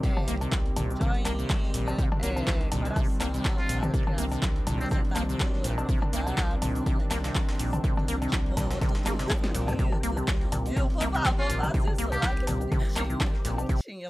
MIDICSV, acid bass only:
0, 0, Header, 1, 2, 480
1, 0, Start_track
1, 0, Key_signature, -3, "minor"
1, 0, Tempo, 487805
1, 33, Time_signature, 4, 2, 24, 8
1, 13588, End_track
2, 0, Start_track
2, 0, Title_t, "Acid bass"
2, 0, Program_c, 0, 38
2, 34, Note_on_c, 0, 48, 99
2, 143, Note_off_c, 0, 48, 0
2, 274, Note_on_c, 0, 58, 103
2, 347, Note_off_c, 0, 58, 0
2, 406, Note_on_c, 0, 48, 81
2, 514, Note_on_c, 0, 55, 86
2, 529, Note_off_c, 0, 48, 0
2, 586, Note_off_c, 0, 55, 0
2, 754, Note_on_c, 0, 46, 78
2, 887, Note_on_c, 0, 48, 76
2, 901, Note_off_c, 0, 46, 0
2, 975, Note_off_c, 0, 48, 0
2, 994, Note_on_c, 0, 48, 100
2, 1103, Note_off_c, 0, 48, 0
2, 1234, Note_on_c, 0, 58, 107
2, 1306, Note_off_c, 0, 58, 0
2, 1367, Note_on_c, 0, 48, 79
2, 1474, Note_on_c, 0, 55, 84
2, 1489, Note_off_c, 0, 48, 0
2, 1547, Note_off_c, 0, 55, 0
2, 1714, Note_on_c, 0, 46, 75
2, 1847, Note_on_c, 0, 48, 78
2, 1862, Note_off_c, 0, 46, 0
2, 1935, Note_off_c, 0, 48, 0
2, 1954, Note_on_c, 0, 48, 101
2, 2063, Note_off_c, 0, 48, 0
2, 2195, Note_on_c, 0, 58, 104
2, 2267, Note_off_c, 0, 58, 0
2, 2327, Note_on_c, 0, 48, 80
2, 2435, Note_on_c, 0, 55, 84
2, 2449, Note_off_c, 0, 48, 0
2, 2507, Note_off_c, 0, 55, 0
2, 2674, Note_on_c, 0, 46, 77
2, 2807, Note_on_c, 0, 48, 80
2, 2822, Note_off_c, 0, 46, 0
2, 2895, Note_off_c, 0, 48, 0
2, 2914, Note_on_c, 0, 48, 101
2, 3023, Note_off_c, 0, 48, 0
2, 3154, Note_on_c, 0, 58, 104
2, 3227, Note_off_c, 0, 58, 0
2, 3286, Note_on_c, 0, 48, 82
2, 3393, Note_on_c, 0, 55, 86
2, 3408, Note_off_c, 0, 48, 0
2, 3466, Note_off_c, 0, 55, 0
2, 3633, Note_on_c, 0, 46, 76
2, 3766, Note_on_c, 0, 48, 76
2, 3781, Note_off_c, 0, 46, 0
2, 3855, Note_off_c, 0, 48, 0
2, 3873, Note_on_c, 0, 48, 102
2, 3983, Note_off_c, 0, 48, 0
2, 4113, Note_on_c, 0, 58, 103
2, 4186, Note_off_c, 0, 58, 0
2, 4246, Note_on_c, 0, 48, 82
2, 4353, Note_on_c, 0, 55, 84
2, 4368, Note_off_c, 0, 48, 0
2, 4426, Note_off_c, 0, 55, 0
2, 4593, Note_on_c, 0, 46, 78
2, 4726, Note_on_c, 0, 48, 77
2, 4741, Note_off_c, 0, 46, 0
2, 4815, Note_off_c, 0, 48, 0
2, 4833, Note_on_c, 0, 48, 100
2, 4943, Note_off_c, 0, 48, 0
2, 5073, Note_on_c, 0, 58, 101
2, 5146, Note_off_c, 0, 58, 0
2, 5207, Note_on_c, 0, 48, 76
2, 5314, Note_on_c, 0, 55, 83
2, 5329, Note_off_c, 0, 48, 0
2, 5387, Note_off_c, 0, 55, 0
2, 5555, Note_on_c, 0, 46, 77
2, 5687, Note_on_c, 0, 48, 77
2, 5701, Note_off_c, 0, 46, 0
2, 5775, Note_off_c, 0, 48, 0
2, 5794, Note_on_c, 0, 48, 106
2, 5903, Note_off_c, 0, 48, 0
2, 6033, Note_on_c, 0, 58, 102
2, 6106, Note_off_c, 0, 58, 0
2, 6166, Note_on_c, 0, 48, 84
2, 6274, Note_on_c, 0, 55, 82
2, 6289, Note_off_c, 0, 48, 0
2, 6347, Note_off_c, 0, 55, 0
2, 6514, Note_on_c, 0, 46, 79
2, 6647, Note_on_c, 0, 48, 78
2, 6661, Note_off_c, 0, 46, 0
2, 6735, Note_off_c, 0, 48, 0
2, 6754, Note_on_c, 0, 48, 102
2, 6863, Note_off_c, 0, 48, 0
2, 6994, Note_on_c, 0, 58, 106
2, 7066, Note_off_c, 0, 58, 0
2, 7127, Note_on_c, 0, 48, 79
2, 7234, Note_on_c, 0, 55, 85
2, 7249, Note_off_c, 0, 48, 0
2, 7307, Note_off_c, 0, 55, 0
2, 7474, Note_on_c, 0, 46, 74
2, 7607, Note_on_c, 0, 48, 77
2, 7622, Note_off_c, 0, 46, 0
2, 7695, Note_off_c, 0, 48, 0
2, 7713, Note_on_c, 0, 48, 106
2, 7823, Note_off_c, 0, 48, 0
2, 7953, Note_on_c, 0, 58, 101
2, 8026, Note_off_c, 0, 58, 0
2, 8086, Note_on_c, 0, 48, 83
2, 8194, Note_on_c, 0, 55, 82
2, 8209, Note_off_c, 0, 48, 0
2, 8266, Note_off_c, 0, 55, 0
2, 8433, Note_on_c, 0, 46, 76
2, 8566, Note_on_c, 0, 48, 75
2, 8581, Note_off_c, 0, 46, 0
2, 8655, Note_off_c, 0, 48, 0
2, 8673, Note_on_c, 0, 48, 102
2, 8783, Note_off_c, 0, 48, 0
2, 8913, Note_on_c, 0, 58, 100
2, 8986, Note_off_c, 0, 58, 0
2, 9046, Note_on_c, 0, 48, 79
2, 9154, Note_on_c, 0, 55, 86
2, 9168, Note_off_c, 0, 48, 0
2, 9226, Note_off_c, 0, 55, 0
2, 9393, Note_on_c, 0, 46, 73
2, 9526, Note_on_c, 0, 48, 76
2, 9541, Note_off_c, 0, 46, 0
2, 9614, Note_off_c, 0, 48, 0
2, 9633, Note_on_c, 0, 48, 100
2, 9743, Note_off_c, 0, 48, 0
2, 9873, Note_on_c, 0, 58, 105
2, 9946, Note_off_c, 0, 58, 0
2, 10006, Note_on_c, 0, 48, 80
2, 10113, Note_on_c, 0, 55, 86
2, 10128, Note_off_c, 0, 48, 0
2, 10186, Note_off_c, 0, 55, 0
2, 10353, Note_on_c, 0, 46, 78
2, 10486, Note_on_c, 0, 48, 80
2, 10501, Note_off_c, 0, 46, 0
2, 10575, Note_off_c, 0, 48, 0
2, 10593, Note_on_c, 0, 48, 101
2, 10702, Note_off_c, 0, 48, 0
2, 10833, Note_on_c, 0, 58, 104
2, 10906, Note_off_c, 0, 58, 0
2, 10966, Note_on_c, 0, 48, 80
2, 11073, Note_on_c, 0, 55, 81
2, 11088, Note_off_c, 0, 48, 0
2, 11146, Note_off_c, 0, 55, 0
2, 11313, Note_on_c, 0, 46, 77
2, 11446, Note_on_c, 0, 48, 76
2, 11461, Note_off_c, 0, 46, 0
2, 11535, Note_off_c, 0, 48, 0
2, 11553, Note_on_c, 0, 48, 100
2, 11663, Note_off_c, 0, 48, 0
2, 11793, Note_on_c, 0, 58, 105
2, 11866, Note_off_c, 0, 58, 0
2, 11926, Note_on_c, 0, 48, 81
2, 12034, Note_on_c, 0, 55, 82
2, 12049, Note_off_c, 0, 48, 0
2, 12107, Note_off_c, 0, 55, 0
2, 12273, Note_on_c, 0, 46, 82
2, 12406, Note_on_c, 0, 48, 76
2, 12421, Note_off_c, 0, 46, 0
2, 12495, Note_off_c, 0, 48, 0
2, 12514, Note_on_c, 0, 48, 102
2, 12623, Note_off_c, 0, 48, 0
2, 12753, Note_on_c, 0, 58, 109
2, 12826, Note_off_c, 0, 58, 0
2, 12886, Note_on_c, 0, 48, 82
2, 12994, Note_on_c, 0, 55, 84
2, 13008, Note_off_c, 0, 48, 0
2, 13066, Note_off_c, 0, 55, 0
2, 13234, Note_on_c, 0, 46, 72
2, 13366, Note_on_c, 0, 48, 79
2, 13381, Note_off_c, 0, 46, 0
2, 13455, Note_off_c, 0, 48, 0
2, 13473, Note_on_c, 0, 48, 99
2, 13583, Note_off_c, 0, 48, 0
2, 13588, End_track
0, 0, End_of_file